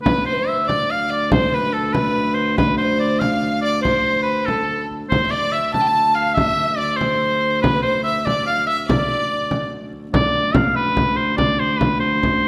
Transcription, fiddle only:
0.05 B4
0.27 C5
0.34 B4
0.40 C5
0.67 D5
0.90 F5
1.10 D5
1.31 C5
1.54 B4
1.72 A4
1.95 B4
2.58 B4
2.79 C5
3.20 F5
3.64 D5
3.83 C5
4.49 A4
5.11 C5
5.26 E5
5.32 D5
5.53 E5
5.74 A5
5.81 G5
5.87 A5
6.15 F5
6.38 E5
6.79 D5
7.01 C5
7.63 B4
7.84 C5
8.05 E5
8.27 D5
8.47 F5
8.68 E5
8.88 D5

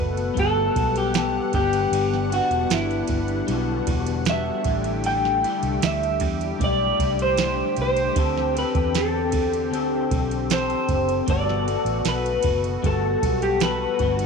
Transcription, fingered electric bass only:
Already playing: F#1
0.36 G1
0.76 B1
1.54 G1
1.92 G1
2.50 E1
2.70 G1
3.09 G1
3.48 B1
3.87 E1
4.65 A1
5.63 C2
5.82 D2
6.21 E2
6.60 B1
6.99 C2
7.78 C2
8.16 D2
8.75 E2
9.72 D2
10.11 B1
10.88 F#1
11.28 G1
11.85 A1
12.05 B1
12.44 F#1
12.84 G1
13.23 B1
14.00 G1

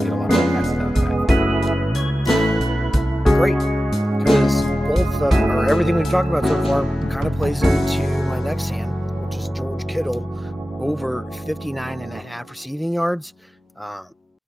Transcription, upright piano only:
Already playing: C#3 B3 C#4 F4 G#4
0.29 B3 C#4 D4 B4
0.37 F4
1.28 A3 C#4 E4 F#4
2.27 A3 C#4 E4 A4
3.25 C#3 G#3 C#4 F#4 G#4
4.26 C#3 G#3 C#4 F4 G#4
5.31 G#3 C#4 E4 F#4
5.38 A3
6.42 A3 C#4 E4 F#4
7.61 F#2 A3 C#4 E4
7.66 F#4

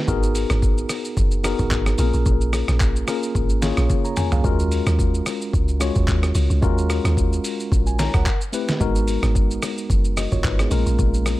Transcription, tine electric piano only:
0.07 B3 D#4 F#4 G#4 A#4
1.43 B3 D#4 F#4 G#4 A#4
1.98 A#3 C4 F4 G#4 A#4
2.05 C#4
3.06 A#3 C#4 F4 G#4 A#4
3.61 A#3 C#4 F4 G#4 C#5
4.05 C#5 A#5
4.17 G#5
4.32 G#4 F5
4.43 G#3 C#4 F4 F#4 A#4
5.80 G#3 C#4 F4 F#4 C#5
6.61 G#3 C#4 F4 F#4 A#4
7.87 G#5
7.99 C#5 A#5
8.14 A#4 F#5
8.52 A3 C4 E4 G4 B4
8.80 G#3 B3 D#4 F#4 A#4
10.17 F#4 D#5
10.32 F4 C#5
10.44 D#4 B4
10.59 B3 G#4
10.70 G#3 A#3 C#4 F4 A#4

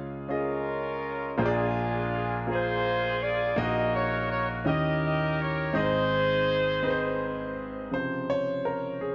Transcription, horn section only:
0.32 C#4 F4 A#4
1.42 D4 F4 G#4
2.15 G#4
2.51 F4 G#4 C5
3.23 D5
3.59 F#4 A#4 D#5
3.96 C#5
4.32 C#5
4.67 G4 A#4 D#5
5.05 D#5
5.40 C#5
5.76 D#4 G#4 C5

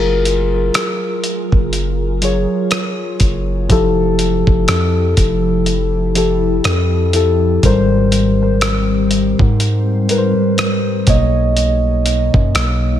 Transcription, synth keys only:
Already playing: F#3 F4 G#4 A#4
0.53 F#3 F4 G#4 A#4
2.21 F#3 F4 G#4 C#5
3.69 F3 E4 G4 A4
6.15 F3 E4 G4 A4
7.13 F3 E4 G4 A4
7.62 G#2 G3 A#4 C5
8.40 G#2 G3 A#4 C5
10.08 G#2 G3 A#4 B4
10.18 C5
11.07 B2 A#3 C#5 D#5

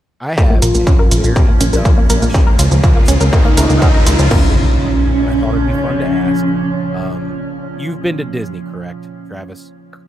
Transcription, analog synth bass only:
0.62 A#1
0.75 A#1
1.11 A#1
1.24 A#1
1.61 A#1
1.73 A#1
2.10 A#1
2.22 A#1
2.59 C#2
2.71 C#2
3.08 C#2
3.21 C#2
3.57 C#2
3.70 C#2
4.07 C#2
4.19 C#2
4.31 A#1

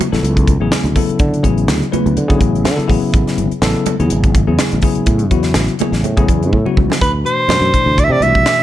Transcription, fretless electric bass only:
0.00 muted fretless electric bass stroke
0.13 A1
0.23 C#2
0.60 A1
0.84 D2
1.10 muted fretless electric bass stroke
1.20 D3
1.43 A1
1.68 D2
1.94 muted fretless electric bass stroke
2.06 D2
2.17 D3
2.40 A1
2.65 D3
2.79 muted fretless electric bass stroke
2.89 A1
3.03 muted fretless electric bass stroke
3.13 A1
3.28 muted fretless electric bass stroke
3.38 G#1
3.52 muted fretless electric bass stroke
3.62 A1
3.86 muted fretless electric bass stroke
4.00 E2
4.11 G#1
4.48 E2
4.73 A1
4.97 muted fretless electric bass stroke
5.06 A2
5.31 E2
5.55 A1
5.80 muted fretless electric bass stroke
5.92 A1
6.03 A2
6.28 E2
6.52 A2
6.66 muted fretless electric bass stroke
6.77 C#2
6.89 muted fretless electric bass stroke
7.01 D2
7.48 F#2
7.61 F#2
7.86 D2
8.10 C3
8.20 C2

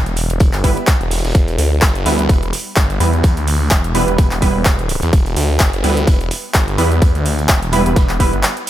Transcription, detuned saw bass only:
Already playing: E1
0.30 E1
0.54 G1
1.01 E1
1.25 E1
1.35 E1
1.59 D2
1.82 F#1
2.06 D2
2.29 E1
2.77 G1
3.00 E2
3.37 D2
3.71 E1
4.08 E1
4.32 E1
4.55 E1
5.03 E2
5.13 E1
5.37 D2
5.60 F#1
5.84 D2
6.07 E1
6.55 G1
6.78 E2
7.15 D2
7.49 E1
7.86 E1
8.10 E1
8.33 G1

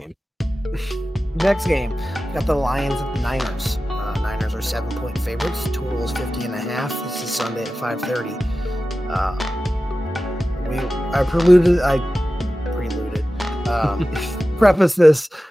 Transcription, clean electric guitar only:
1.40 A4
2.90 G#4
3.90 F#4
4.16 A4
5.41 G#4
6.90 F#4
9.40 A4
10.90 G#4
11.90 F#4
12.16 A4
13.41 G#4

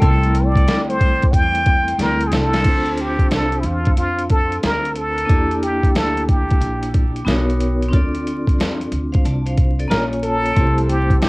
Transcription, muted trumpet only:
0.00 A4
0.45 D5
0.89 C5
1.33 G5
2.02 A#4
2.28 G#4
2.34 A4
3.01 G4
3.34 A4
3.60 E4
3.66 F4
3.98 F4
4.31 A4
4.64 A#4
4.97 A4
5.63 G4
5.97 A4
6.28 G4
9.90 A#4
10.23 A4
10.89 G4
11.22 G4

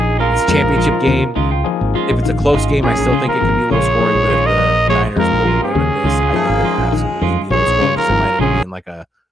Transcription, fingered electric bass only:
Already playing: A#1
0.48 F2
0.63 A#1
1.07 D#2
1.36 C#2
1.81 G#1
2.11 A#1
2.40 G1
2.54 G#1
2.69 A#1
2.84 A#1
2.99 A#1
3.28 muted fingered electric bass stroke
3.42 G#1
3.71 A#1
4.15 A#1
5.16 F2
5.32 A#1
5.75 D#2
6.04 C#2
6.49 G#1
6.64 muted fingered electric bass stroke
6.78 A#1
7.21 F2
7.50 A#1
7.67 A#1
7.96 muted fingered electric bass stroke
8.10 G#1
8.39 A#1

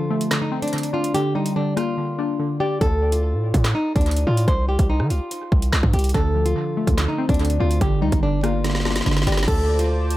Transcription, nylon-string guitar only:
Already playing: F4
0.41 D#4
0.62 D4
0.94 F4
1.14 G4
1.35 D#4
1.56 D4
1.77 F4
2.60 G4
2.81 A4
3.12 F4
3.75 D#4
3.96 D4
4.27 F4
4.48 C5
4.69 G4
4.90 D#4
5.10 F4
5.94 G4
6.15 A4
6.46 F4
7.08 D#4
7.29 D4
7.60 F4
7.81 G4
8.02 D#4
8.23 D4
8.44 F4
9.27 G4
9.48 A4
9.79 F4

